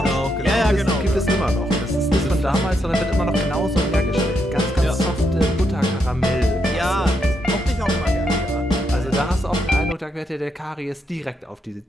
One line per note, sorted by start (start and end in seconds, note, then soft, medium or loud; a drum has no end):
0.00 0.18 F1 medium
0.05 0.48 F5 loud
0.05 snare loud
0.05 closed hi-hat medium
0.23 0.60 A1 medium
0.23 0.64 C4 medium
0.23 0.65 F4 medium
0.23 0.65 A4 medium
0.23 0.65 F5 medium
0.23 closed hi-hat medium
0.45 1.27 D#5 medium
0.45 kick medium
0.45 snare loud
0.45 closed hi-hat medium
0.64 1.00 C2 loud
0.64 1.04 C3 medium
0.64 0.99 C4 medium
0.64 0.99 G4 medium
0.64 1.00 A#4 medium
0.64 0.71 D5 medium
0.64 kick loud
0.64 closed hi-hat medium
0.71 1.02 D#5 medium
0.87 snare loud
0.87 closed hi-hat medium
1.06 1.42 F1 medium
1.06 1.40 A3 medium
1.06 1.40 F4 medium
1.06 1.40 G4 medium
1.06 1.41 D#5 medium
1.06 kick loud
1.06 closed hi-hat medium
1.28 2.07 D5 medium
1.28 snare loud
1.28 closed hi-hat medium
1.47 1.83 A#1 medium
1.47 2.08 A#2 medium
1.47 1.75 A#3 medium
1.47 1.75 D4 medium
1.47 1.75 F4 medium
1.47 1.75 D5 medium
1.47 kick loud
1.47 closed hi-hat medium
1.70 snare loud
1.70 closed hi-hat medium
1.88 2.25 D2 medium
1.88 2.40 A#3 medium
1.88 2.40 D4 medium
1.88 2.40 F4 medium
1.88 1.94 C#5 medium
1.88 closed hi-hat medium
1.94 2.43 D5 loud
2.12 kick medium
2.12 snare loud
2.12 closed hi-hat medium
2.30 2.65 C2 medium
2.30 kick loud
2.30 closed hi-hat medium
2.54 snare loud
2.54 closed hi-hat medium
2.71 3.07 F#1 medium
2.71 kick medium
2.71 closed hi-hat medium
2.94 3.34 E5 loud
2.94 snare loud
2.94 closed hi-hat medium
3.13 3.48 G1 loud
3.13 3.73 G2 medium
3.13 3.40 A#3 medium
3.13 3.40 D4 medium
3.13 3.40 G4 medium
3.13 3.40 D5 medium
3.13 kick loud
3.13 closed hi-hat medium
3.34 3.92 D5 loud
3.34 snare medium
3.34 closed hi-hat medium
3.53 3.89 A#1 medium
3.53 3.95 A#3 medium
3.53 3.95 D4 medium
3.53 3.94 G4 medium
3.53 3.94 D5 medium
3.53 closed hi-hat medium
3.76 kick medium
3.76 snare loud
3.76 closed hi-hat medium
3.94 4.30 G1 loud
3.94 4.55 G2 medium
3.94 4.62 B3 medium
3.94 4.62 F4 medium
3.94 4.63 G4 medium
3.94 4.15 D5 medium
3.94 4.63 D5 medium
3.94 kick loud
3.94 closed hi-hat medium
4.15 4.54 B4 medium
4.15 snare loud
4.15 closed hi-hat medium
4.36 4.71 B1 medium
4.36 kick medium
4.36 closed hi-hat medium
4.56 5.36 C5 medium
4.56 snare loud
4.56 closed hi-hat medium
4.77 5.12 C2 loud
4.77 5.37 C3 medium
4.77 5.04 C4 medium
4.77 5.04 E4 medium
4.77 5.05 G4 medium
4.77 5.05 E5 medium
4.77 kick loud
4.77 closed hi-hat medium
5.00 snare loud
5.00 closed hi-hat medium
5.18 5.54 E2 medium
5.18 5.70 C4 medium
5.18 5.70 E4 medium
5.18 5.70 G4 medium
5.18 5.24 D5 medium
5.18 kick medium
5.18 closed hi-hat medium
5.24 5.73 E5 medium
5.41 kick medium
5.41 snare loud
5.41 closed hi-hat medium
5.58 5.95 G2 medium
5.58 kick loud
5.58 closed hi-hat medium
5.82 snare loud
5.82 closed hi-hat medium
6.00 6.36 E1 medium
6.00 kick medium
6.00 closed hi-hat medium
6.23 6.66 E5 medium
6.23 snare loud
6.23 closed hi-hat medium
6.42 6.77 F1 medium
6.42 6.69 C4 medium
6.42 6.69 F4 medium
6.42 6.69 A4 medium
6.42 6.70 F5 medium
6.42 kick loud
6.42 closed hi-hat medium
6.64 7.03 D5 medium
6.64 snare medium
6.64 closed hi-hat medium
6.82 7.19 C2 medium
6.82 7.35 C4 medium
6.82 7.35 F4 medium
6.82 7.35 A4 medium
6.82 7.35 D5 medium
6.82 closed hi-hat medium
7.06 kick medium
7.06 snare loud
7.06 closed hi-hat medium
7.22 7.59 A1 loud
7.22 7.47 D5 medium
7.22 kick loud
7.22 closed hi-hat medium
7.45 7.84 F5 medium
7.45 snare loud
7.45 closed hi-hat medium
7.66 8.01 E1 medium
7.66 kick medium
7.66 closed hi-hat medium
7.86 8.06 D5 medium
7.86 snare loud
7.86 closed hi-hat medium
8.05 8.42 F1 medium
8.05 8.34 D4 medium
8.05 8.34 F4 medium
8.05 8.34 A#4 medium
8.05 8.27 E5 medium
8.05 8.34 F5 medium
8.05 kick loud
8.05 closed hi-hat medium
8.27 9.48 F5 medium
8.27 snare medium
8.27 closed hi-hat medium
8.48 8.83 C2 medium
8.48 9.00 D4 medium
8.48 9.00 F4 medium
8.48 9.01 A#4 medium
8.48 9.01 D5 medium
8.48 closed hi-hat medium
8.71 kick medium
8.71 snare loud
8.71 closed hi-hat medium
8.89 9.25 A#1 medium
8.89 kick loud
8.89 closed hi-hat medium
9.12 snare loud
9.12 closed hi-hat medium
9.31 9.66 F#1 medium
9.31 kick medium
9.31 closed hi-hat medium
9.53 snare medium
9.53 closed hi-hat medium
9.69 9.92 G1 medium
9.69 9.92 G2 medium
9.69 9.92 D4 medium
9.69 9.92 G4 medium
9.69 9.92 B4 medium
9.69 9.92 F5 medium
9.69 9.92 G5 loud
9.69 kick loud
9.69 closed hi-hat medium